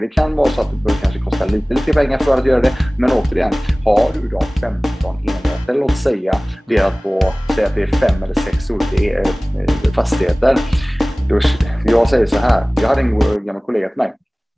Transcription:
0.17 0.40 D#1 loud
0.17 kick loud
0.17 closed hi-hat medium
0.44 0.59 F1 medium
0.44 snare medium
0.44 closed hi-hat medium
0.61 0.98 G1 medium
0.61 closed hi-hat medium
0.88 kick medium
0.88 snare medium
0.88 closed hi-hat medium
1.04 1.42 A#1 medium
1.04 kick loud
1.04 closed hi-hat medium
1.32 snare loud
1.32 closed hi-hat medium
1.49 1.86 D#1 medium
1.49 kick medium
1.49 closed hi-hat medium
1.76 snare medium
1.76 closed hi-hat medium
1.93 2.16 D#1 loud
1.93 kick loud
1.93 closed hi-hat medium
2.20 2.35 F1 medium
2.20 snare medium
2.20 closed hi-hat medium
2.37 2.75 G1 medium
2.37 closed hi-hat medium
2.64 kick medium
2.64 snare medium
2.64 closed hi-hat medium
2.80 3.04 G#1 loud
2.80 kick loud
2.80 closed hi-hat medium
3.08 3.23 F1 medium
3.08 snare loud
3.08 closed hi-hat medium
3.25 3.48 F1 medium
3.25 kick medium
3.25 closed hi-hat medium
3.52 3.71 D#1 loud
3.52 snare medium
3.52 closed hi-hat medium
3.69 3.92 F1 loud
3.69 kick loud
3.69 closed hi-hat medium
3.96 4.11 G1 medium
3.96 snare loud
3.96 closed hi-hat medium
4.14 4.51 G#1 loud
4.14 closed hi-hat medium
4.41 kick medium
4.41 snare medium
4.41 closed hi-hat medium
4.57 4.94 A#1 medium
4.57 kick loud
4.57 closed hi-hat medium
4.84 snare loud
4.84 closed hi-hat medium
5.01 5.38 G#1 medium
5.01 kick medium
5.01 closed hi-hat medium
5.28 snare medium
5.28 closed hi-hat medium
5.45 5.64 A#1 loud
5.45 kick loud
5.45 snare loud
5.45 crash medium
5.89 6.07 A#1 loud
5.89 kick medium
5.89 snare medium
6.33 6.52 A#1 loud
6.33 kick loud
6.33 snare loud
6.77 6.96 A#1 loud
6.77 kick medium
6.77 snare medium
6.77 crash medium
7.21 7.59 D#1 loud
7.21 kick loud
7.21 crash medium
7.49 snare loud
7.49 closed hi-hat medium
7.65 8.03 G1 medium
7.65 closed hi-hat medium
7.93 kick medium
7.93 snare medium
7.93 closed hi-hat medium
8.09 8.46 D#1 medium
8.09 kick loud
8.09 closed hi-hat medium
8.37 snare loud
8.37 closed hi-hat medium
8.53 8.77 D#1 medium
8.53 kick medium
8.53 closed hi-hat medium
8.80 8.95 F1 medium
8.80 snare loud
8.80 closed hi-hat medium
8.98 9.35 D#1 loud
8.98 kick loud
8.98 closed hi-hat medium
9.24 snare loud
9.24 closed hi-hat medium
9.41 9.79 G1 medium
9.41 closed hi-hat medium
9.68 kick medium
9.68 snare loud
9.68 closed hi-hat medium
9.85 10.22 A#1 loud
9.85 kick loud
9.85 closed hi-hat medium
10.12 snare loud
10.12 closed hi-hat medium
10.29 10.52 F1 medium
10.29 kick medium
10.29 closed hi-hat medium
10.56 10.71 D#1 medium
10.56 snare loud
10.56 closed hi-hat medium
10.73 11.11 F1 loud
10.73 kick loud
10.73 closed hi-hat loud
11.00 snare loud
11.00 closed hi-hat medium
11.17 11.55 C2 medium
11.17 closed hi-hat medium
11.44 kick medium
11.44 snare medium
11.44 closed hi-hat medium
11.61 11.98 A1 medium
11.61 kick loud
11.61 closed hi-hat medium
11.88 snare loud
11.88 closed hi-hat medium
12.05 12.29 G1 medium
12.05 kick medium
12.05 closed hi-hat medium
12.32 12.47 A1 medium
12.32 snare loud
12.32 closed hi-hat medium
12.49 12.87 A#1 loud
12.49 kick loud
12.49 closed hi-hat loud
12.77 snare loud
12.77 closed hi-hat medium
12.94 13.31 C2 medium
12.94 closed hi-hat medium
13.21 kick medium
13.21 snare medium
13.21 closed hi-hat medium

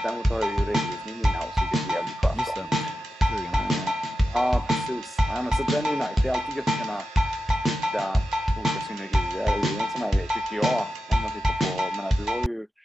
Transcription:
0.08 ride soft
0.25 kick medium
0.25 ride medium
0.41 ride medium
0.41 low agogo medium
0.58 kick medium
0.58 ride medium
0.74 snare medium
0.74 ride medium
0.74 low agogo medium
0.92 ride medium
1.08 ride soft
1.24 kick medium
1.24 ride medium
1.24 low agogo medium
1.41 ride medium
1.57 kick medium
1.57 ride soft
1.57 low agogo medium
1.74 snare medium
1.74 ride medium
1.89 ride soft
1.89 low agogo medium
2.07 snare soft
2.07 ride soft
2.23 kick medium
2.23 ride medium
2.39 ride soft
2.39 low agogo medium
2.55 ride soft
2.72 snare medium
2.72 ride medium
2.72 low agogo medium
2.88 ride soft
3.05 ride soft
3.21 kick medium
3.21 ride medium
3.21 low agogo medium
3.37 ride medium
3.54 kick medium
3.54 ride medium
3.54 low agogo medium
3.70 snare loud
3.70 ride medium
3.87 ride medium
3.87 low agogo medium
4.03 snare soft
4.03 ride medium
4.20 kick medium
4.20 ride medium
4.36 ride medium
4.36 low agogo medium
4.53 kick medium
4.53 ride medium
4.69 snare medium
4.69 ride medium
4.69 low agogo medium
4.86 ride soft
5.03 ride soft
5.19 kick medium
5.19 ride medium
5.19 low agogo medium
5.36 ride soft
5.52 kick medium
5.52 ride soft
5.52 low agogo medium
5.68 snare medium
5.68 ride medium
5.85 ride soft
5.85 low agogo medium
6.01 snare soft
6.01 ride soft
6.17 kick medium
6.17 ride medium
6.34 ride medium
6.34 low agogo medium
6.51 ride medium
6.67 snare medium
6.67 ride medium
6.67 low agogo medium
6.84 ride medium
7.00 ride medium
7.16 kick medium
7.16 ride medium
7.16 low agogo medium
7.33 ride medium
7.49 kick medium
7.49 ride medium
7.49 low agogo medium
7.65 snare medium
7.65 ride medium
7.82 ride medium
7.82 low agogo medium
7.98 snare soft
7.98 ride soft
8.15 kick medium
8.15 ride medium
8.31 ride medium
8.31 low agogo medium
8.48 kick medium
8.48 ride soft
8.65 snare medium
8.65 ride medium
8.65 low agogo medium
8.81 ride medium
8.97 ride medium
9.13 kick medium
9.13 ride medium
9.13 low agogo medium
9.31 ride medium
9.46 kick medium
9.46 ride medium
9.46 low agogo medium
9.63 snare loud
9.63 ride medium
9.79 ride medium
9.79 low agogo medium
9.96 snare soft
9.96 ride soft
10.12 kick medium
10.12 ride medium
10.29 ride medium
10.29 low agogo medium
10.46 ride soft
10.62 snare medium
10.62 ride medium
10.62 low agogo medium
10.78 ride medium
10.95 ride soft
11.11 kick medium
11.11 ride medium
11.11 low agogo medium
11.28 ride soft
11.45 kick medium
11.45 ride soft
11.45 low agogo medium
11.61 snare loud
11.61 ride medium
11.78 ride medium
11.78 low agogo medium
11.94 ride soft
12.11 kick medium
12.11 ride medium
12.27 ride medium
12.27 low agogo medium

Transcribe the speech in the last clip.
Däremot har jag ju redovisningen inhouse, vilket är jävligt skönt. Just då. det, frugan. Ja. Eh, Ja, precis. Nej, men så den är ju nice. Det är alltid gött att kunna hitta olika synergier i en sån här grej, tycker jag. Om man tittar på, men du har ju,